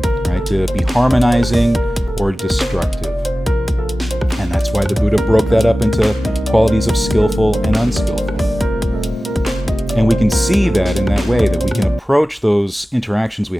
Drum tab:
HH |x-----x-----x-----x--x--x-----x--x--x-----o-----|x-----x-----x-----x--x--x-----x--x--x-----x-----|x-----x-----x-----x-----x-----x-x-x-x-x-x-x-----|x-----x-----x-----x--x--x-----x--x--x-----x-----|
CP |------------------------x-----------------------|------------------------x-----------------------|------------------------x-----------------------|------------------------x-----------------------|
SD |------------------------o--------------r--------|------------------------o-----------------------|---------------o-----r--o--------------r--------|------------------------o-----------------------|
BD |o-----o--------------o--------o-----------o-----|o-----o--------------o--------o-----------------|o-----o--------------o--------o-----------o-----|o-----o--------------o--------o-----------------|

HH |x-----x-----x-----x--x--x-----x--x--x-----o-----|x-----x-----x-----x--x--x-----x--x--x-----x-----|x-----x-----x-----x-----x-----x-x-x-x-x-x-x-----|
CP |------------------------x-----------------------|------------------------x-----------------------|------------------------x-----------------------|
SD |------------------------o--------------r--------|------------------------o-----------------------|---------------o-----r--o--------------r--------|
BD |o-----o--------------o--------o-----------o-----|o-----o--------------o--------o-----------------|o-----o--------------o--------o-----------o-----|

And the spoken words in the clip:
right? To be harmonizing or destructive. And that's why the Buddha broke that up into qualities of skillful and unskillful. And we can see that in that way that we can approach those interactions we